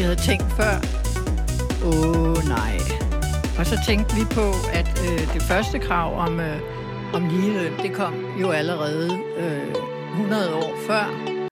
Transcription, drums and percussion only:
0.18 open hi-hat loud
0.18 cabasa medium
0.28 closed hi-hat soft
0.28 cabasa soft
0.39 kick loud
0.39 closed hi-hat medium
0.39 cabasa soft
0.61 open hi-hat loud
0.61 cabasa medium
0.72 closed hi-hat medium
0.72 cabasa soft
0.83 kick loud
0.83 snare loud
0.83 closed hi-hat medium
0.83 cabasa soft
1.04 open hi-hat loud
1.04 cabasa medium
1.16 closed hi-hat medium
1.16 cabasa medium
1.27 kick loud
1.27 closed hi-hat medium
1.27 cabasa soft
1.38 closed hi-hat soft
1.48 open hi-hat loud
1.48 cabasa medium
1.59 closed hi-hat medium
1.59 cabasa soft
1.70 kick loud
1.70 snare loud
1.70 closed hi-hat medium
1.70 cabasa soft
1.92 open hi-hat loud
1.92 cabasa medium
2.02 closed hi-hat soft
2.02 cabasa soft
2.14 kick loud
2.14 closed hi-hat medium
2.14 cabasa soft
2.35 open hi-hat loud
2.35 cabasa medium
2.46 closed hi-hat medium
2.46 cabasa soft
2.57 kick loud
2.57 snare loud
2.57 closed hi-hat medium
2.57 cabasa soft
2.79 open hi-hat loud
2.79 cabasa medium
2.89 closed hi-hat medium
2.89 cabasa medium
3.01 kick loud
3.01 closed hi-hat medium
3.01 cabasa soft
3.12 closed hi-hat soft
3.22 open hi-hat loud
3.22 cabasa medium
3.33 closed hi-hat medium
3.33 cabasa soft
3.44 kick loud
3.44 snare loud
3.44 closed hi-hat medium
3.44 cabasa soft
3.66 open hi-hat loud
3.66 cabasa medium
3.76 closed hi-hat medium
3.76 cabasa soft
3.87 kick loud
3.87 closed hi-hat medium
3.87 cabasa soft
3.98 closed hi-hat soft
4.09 open hi-hat loud
4.09 cabasa medium
4.20 closed hi-hat medium
4.20 cabasa soft
4.31 kick loud
4.31 snare loud
4.31 closed hi-hat medium
4.31 cabasa soft
4.42 open hi-hat medium
4.53 open hi-hat loud
4.53 cabasa medium
4.64 closed hi-hat medium
4.64 cabasa medium
4.74 kick loud
4.74 closed hi-hat medium
4.74 cabasa soft
4.85 closed hi-hat soft
4.96 open hi-hat loud
4.96 cabasa medium
5.07 closed hi-hat medium
5.07 cabasa soft
5.18 kick loud
5.18 snare loud
5.18 closed hi-hat medium
5.18 cabasa soft
5.29 clap medium
5.29 closed hi-hat soft
5.40 open hi-hat loud
5.40 cabasa medium
5.51 clap loud
5.51 closed hi-hat medium
5.51 cabasa medium
5.61 crash medium

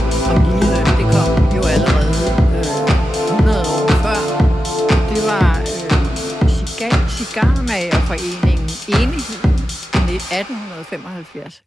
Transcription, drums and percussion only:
0.11 open hi-hat loud
0.25 closed hi-hat medium
0.36 kick loud
0.51 high bongo soft
0.61 cross-stick medium
0.61 open hi-hat loud
0.61 high conga medium
0.75 closed hi-hat medium
0.87 kick loud
0.87 clap loud
0.87 high bongo medium
1.12 open hi-hat loud
1.12 low conga medium
1.26 closed hi-hat medium
1.37 kick loud
1.37 high bongo soft
1.51 closed hi-hat soft
1.51 high conga medium
1.63 open hi-hat loud
1.76 closed hi-hat medium
1.76 high bongo medium
1.76 high conga medium
1.88 kick loud
1.88 clap loud
2.01 closed hi-hat soft
2.01 low conga medium
2.13 open hi-hat loud
2.27 closed hi-hat medium
2.27 high bongo soft
2.38 kick loud
2.63 open hi-hat loud
2.77 closed hi-hat medium
2.89 kick loud
2.89 clap loud
3.14 open hi-hat loud
3.27 closed hi-hat medium
3.39 kick loud
3.53 closed hi-hat soft
3.64 open hi-hat loud
3.78 closed hi-hat medium
3.89 kick loud
3.89 clap loud
4.03 closed hi-hat soft
4.15 open hi-hat loud
4.28 closed hi-hat medium
4.40 kick loud
4.65 open hi-hat loud
4.79 closed hi-hat medium
4.90 kick loud
4.90 clap loud
5.15 open hi-hat loud
5.29 closed hi-hat medium
5.41 kick loud
5.54 closed hi-hat medium
5.66 open hi-hat loud
5.79 closed hi-hat medium
5.91 kick loud
5.91 clap loud
6.05 closed hi-hat soft
6.16 open hi-hat loud
6.30 closed hi-hat medium
6.41 kick loud
6.67 open hi-hat loud
6.80 closed hi-hat medium
6.92 kick loud
6.92 clap loud
7.17 open hi-hat medium
7.31 closed hi-hat medium
7.42 kick loud
7.56 closed hi-hat medium
7.67 open hi-hat loud
7.81 closed hi-hat medium
7.93 kick loud
7.93 clap loud
8.06 closed hi-hat medium
8.18 open hi-hat loud
8.32 closed hi-hat medium
8.43 kick loud
8.57 closed hi-hat soft
8.68 open hi-hat loud
8.82 closed hi-hat medium
8.94 kick loud
8.94 clap loud
9.19 open hi-hat loud
9.32 closed hi-hat medium
9.44 kick loud
9.58 closed hi-hat medium
9.69 open hi-hat loud
9.83 closed hi-hat medium
9.94 kick loud
9.94 clap loud
10.08 closed hi-hat medium
10.20 open hi-hat loud
10.33 closed hi-hat medium

